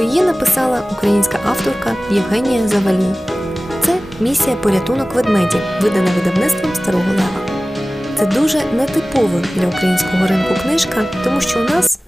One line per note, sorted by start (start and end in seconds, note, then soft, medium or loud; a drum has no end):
0.00 0.15 C#2 loud
0.00 1.06 G#2 medium
0.00 3.25 D#3 medium
0.00 1.02 G#3 medium
0.00 1.02 C#4 medium
0.00 0.19 D#4 medium
0.00 0.19 G#4 medium
0.00 1.04 B4 medium
0.00 0.20 C#5 medium
0.19 0.43 C#2 loud
0.19 0.54 D#4 medium
0.19 0.54 G#4 medium
0.19 0.54 C#5 medium
0.19 closed hi-hat medium
0.34 closed hi-hat soft
0.47 0.71 C#2 loud
0.47 0.93 G#4 medium
0.47 snare medium
0.47 clap medium
0.47 closed hi-hat medium
0.61 0.96 D#4 medium
0.61 0.96 G#4 medium
0.61 0.96 C#5 medium
0.61 closed hi-hat soft
0.75 0.99 C#2 medium
0.75 closed hi-hat medium
0.89 1.07 A#4 medium
0.89 closed hi-hat medium
1.03 1.27 D#2 loud
1.03 1.84 D#3 medium
1.03 3.26 F#3 medium
1.03 5.49 B3 medium
1.03 1.38 D#4 medium
1.03 1.38 F#4 medium
1.03 1.38 B4 medium
1.03 1.35 B4 medium
1.03 kick medium
1.03 closed hi-hat medium
1.32 1.55 D#2 medium
1.32 1.91 C#5 loud
1.32 kick medium
1.32 closed hi-hat medium
1.45 2.03 D#4 medium
1.45 2.03 F#4 medium
1.45 2.03 B4 medium
1.45 closed hi-hat medium
1.60 1.83 D#2 medium
1.60 snare loud
1.60 clap medium
1.60 closed hi-hat medium
1.74 closed hi-hat soft
1.88 2.11 D#2 medium
1.88 2.45 B4 medium
1.88 kick medium
1.88 closed hi-hat medium
2.02 closed hi-hat soft
2.16 2.39 D#2 medium
2.16 2.39 D#4 medium
2.16 2.39 F#4 medium
2.16 2.39 B4 medium
2.16 closed hi-hat medium
2.31 closed hi-hat soft
2.44 2.68 D#2 loud
2.44 2.78 D#4 medium
2.44 2.79 F#4 medium
2.44 2.79 B4 medium
2.44 closed hi-hat medium
2.58 closed hi-hat soft
2.72 2.96 D#2 medium
2.72 snare medium
2.72 clap medium
2.72 closed hi-hat medium
2.86 3.20 D#4 medium
2.86 3.20 F#4 medium
2.86 3.20 C#5 medium
3.00 3.23 D#2 loud
3.00 closed hi-hat medium
3.14 closed hi-hat medium
3.28 3.51 E2 loud
3.28 4.08 B2 medium
3.28 5.50 E3 medium
3.28 5.50 G#3 medium
3.28 3.62 E4 medium
3.28 3.62 G#4 medium
3.28 3.63 B4 medium
3.28 kick loud
3.28 closed hi-hat medium
3.42 closed hi-hat soft
3.56 3.79 E2 medium
3.56 kick medium
3.56 closed hi-hat medium
3.70 4.27 E4 medium
3.70 4.27 G#4 medium
3.70 4.27 A#4 medium
3.70 closed hi-hat medium
3.84 4.07 E2 medium
3.84 snare loud
3.84 clap medium
3.84 closed hi-hat medium
3.99 closed hi-hat soft
4.12 4.35 E2 loud
4.12 kick medium
4.12 closed hi-hat medium
4.26 snare soft
4.26 closed hi-hat soft
4.39 4.63 E2 medium
4.39 4.63 E4 medium
4.39 4.63 G#4 medium
4.39 4.63 B4 medium
4.39 kick medium
4.39 snare soft
4.68 4.91 E2 loud
4.68 4.96 E4 medium
4.68 4.96 G#4 medium
4.68 4.96 B4 medium
4.68 high tom medium
4.82 high tom medium
4.95 5.19 E2 medium
4.95 5.10 G#4 soft
4.95 5.10 E5 medium
4.95 mid tom medium
5.10 5.24 E4 medium
5.10 5.24 C#5 medium
5.23 5.47 E2 loud
5.23 5.37 D#4 medium
5.23 5.37 B4 medium
5.23 5.83 D#5 loud
5.23 floor tom medium
5.38 5.65 B3 soft
5.38 5.65 G#4 medium
5.38 floor tom medium
5.51 5.75 B1 loud
5.51 5.80 B2 medium
5.51 5.80 D#3 medium
5.51 5.80 F#3 medium
5.51 5.80 B3 medium
5.51 5.86 D#4 medium
5.51 5.80 D#4 medium
5.51 5.86 F#4 medium
5.51 5.86 B4 medium
5.51 5.79 B4 medium
5.51 kick loud
5.51 crash medium
5.80 6.03 B1 medium
5.80 6.07 F#3 soft
5.80 6.08 B3 soft
5.80 6.08 D#4 medium
5.80 6.08 B4 medium
5.80 6.67 C#5 loud
5.80 ride medium
5.93 6.28 D#4 medium
5.93 6.28 F#4 medium
5.93 6.28 B4 medium
6.07 6.31 B1 loud
6.07 6.36 F#3 medium
6.07 6.36 B3 medium
6.07 6.35 D#4 medium
6.07 6.35 B4 medium
6.07 snare loud
6.07 clap medium
6.07 ride medium
6.07 tambourine medium
6.35 6.59 B1 medium
6.35 6.63 F#3 soft
6.35 6.64 B3 medium
6.35 7.16 D#4 medium
6.35 6.64 D#4 medium
6.35 7.16 F#4 medium
6.35 6.64 B4 medium
6.35 7.16 C#5 medium
6.35 kick medium
6.35 ride soft
6.50 snare soft
6.64 6.87 B1 loud
6.64 6.92 B2 medium
6.64 6.93 D#3 medium
6.64 6.92 F#3 medium
6.64 6.92 B3 medium
6.64 6.91 D#4 medium
6.64 6.90 B4 loud
6.64 6.93 B4 medium
6.64 kick medium
6.64 ride medium
6.92 7.15 B1 loud
6.92 7.19 F#3 soft
6.92 7.20 B3 soft
6.92 7.20 D#4 medium
6.92 7.20 B4 medium
6.92 7.24 B4 medium
6.92 ride medium
7.19 7.43 B1 loud
7.19 7.48 F#3 medium
7.19 7.49 B3 medium
7.19 7.48 D#4 medium
7.19 7.63 G#4 medium
7.19 7.47 B4 medium
7.19 snare loud
7.19 clap medium
7.19 ride medium
7.19 tambourine medium
7.34 7.46 D#4 medium
7.34 7.48 F#4 medium
7.34 7.47 G#4 medium
7.48 7.94 C#2 loud
7.48 8.28 G#2 medium
7.48 7.75 C#4 soft
7.48 8.05 D#4 medium
7.48 7.76 D#4 soft
7.48 8.05 G#4 medium
7.48 7.76 C#5 medium
7.48 8.05 C#5 medium
7.48 kick medium
7.48 crash medium
7.75 8.04 C#3 medium
7.75 8.04 G#3 medium
7.75 8.04 C#4 medium
7.75 8.03 D#4 medium
7.75 8.02 C#5 medium
7.75 hi-hat pedal medium
7.75 ride medium
8.04 8.28 C#2 medium
8.04 8.30 C#4 soft
8.04 8.31 D#4 medium
8.04 8.32 C#5 medium
8.04 ride medium
8.18 8.52 D#4 medium
8.18 8.52 G#4 medium
8.18 8.53 D#5 loud
8.31 8.55 C#2 loud
8.31 8.60 G#3 medium
8.31 8.60 C#4 medium
8.31 8.60 D#4 medium
8.31 8.59 C#5 medium
8.31 snare loud
8.31 clap medium
8.31 ride medium
8.31 tambourine medium
8.59 8.83 C#2 medium
8.59 8.88 C#4 medium
8.59 9.40 D#4 medium
8.59 8.88 D#4 medium
8.59 9.40 G#4 medium
8.59 8.88 C#5 medium
8.59 9.40 C#5 medium
8.59 kick medium
8.59 ride medium
8.87 9.11 C#2 loud
8.87 9.16 C#3 medium
8.87 9.16 G#3 medium
8.87 9.16 C#4 medium
8.87 9.16 D#4 medium
8.87 9.15 C#5 medium
8.87 kick medium
8.87 ride medium
9.16 9.39 C#2 loud
9.16 9.44 C#4 soft
9.16 9.45 D#4 medium
9.16 9.44 C#5 medium
9.16 kick loud
9.16 ride medium
9.44 9.67 C#2 loud
9.44 9.72 G#3 medium
9.44 9.73 C#4 medium
9.44 9.72 D#4 medium
9.44 9.71 C#5 medium
9.44 snare loud
9.44 clap medium
9.44 ride medium
9.44 tambourine medium
9.58 9.92 D#4 medium
9.58 9.92 G#4 medium
9.58 9.93 C#5 medium
9.72 9.95 C#2 medium
9.72 10.00 C#4 soft
9.72 10.00 D#4 medium
9.72 10.00 C#5 medium
9.72 10.32 F#5 loud
9.72 kick medium
9.72 open hi-hat medium
9.72 ride medium
10.00 10.23 D#2 loud
10.00 10.80 D#3 medium
10.00 10.28 D#3 medium
10.00 10.28 F#3 medium
10.00 10.28 B3 medium
10.00 10.34 D#4 medium
10.00 10.28 D#4 medium
10.00 10.34 F#4 medium
10.00 10.34 B4 medium
10.00 10.27 B4 loud
10.00 kick loud
10.00 hi-hat pedal medium
10.00 ride medium
10.28 10.51 D#2 loud
10.28 10.55 B3 medium
10.28 10.55 D#4 medium
10.28 10.56 B4 medium
10.28 10.85 E5 loud
10.28 ride medium
10.42 10.76 B3 medium
10.42 10.77 F#4 medium
10.42 10.77 B4 medium
10.55 10.79 D#2 medium
10.55 10.84 F#3 medium
10.55 10.84 B3 medium
10.55 10.83 D#4 medium
10.55 10.82 B4 medium
10.55 snare loud
10.55 clap loud
10.55 ride medium
10.55 tambourine medium
10.83 11.07 D#2 medium
10.83 11.11 B3 medium
10.83 11.12 D#4 medium
10.83 11.64 D#4 medium
10.83 11.64 F#4 medium
10.83 11.12 B4 medium
10.83 11.65 B4 medium
10.83 11.12 E5 loud
10.83 kick medium
10.83 ride medium
10.99 snare soft
11.12 11.36 D#2 loud
11.12 11.40 D#3 medium
11.12 11.40 F#3 medium
11.12 11.40 B3 medium
11.12 11.39 D#4 medium
11.12 11.38 B4 loud
11.12 11.40 D#5 medium
11.12 kick medium
11.12 ride medium
11.40 11.63 D#2 loud
11.40 11.67 B3 soft
11.40 11.67 D#4 medium
11.40 11.68 B4 medium
11.40 ride medium
11.44 11.73 D#5 loud
11.67 11.87 D#2 loud
11.67 11.87 F#3 medium
11.67 11.87 B3 medium
11.67 11.87 D#4 medium
11.67 11.87 B4 medium
11.67 snare loud
11.67 clap medium
11.67 ride medium
11.67 tambourine medium
11.71 11.87 B4 medium
11.82 11.87 D#4 medium
11.82 11.87 F#4 medium
11.82 11.87 B4 medium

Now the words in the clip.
її написала українська авторка Євгенія Завалій. Це місія порятунок ведмеді, видана видавництвом Старого Лева. Це дуже нетипово для українського ринку книжка, тому що у нас,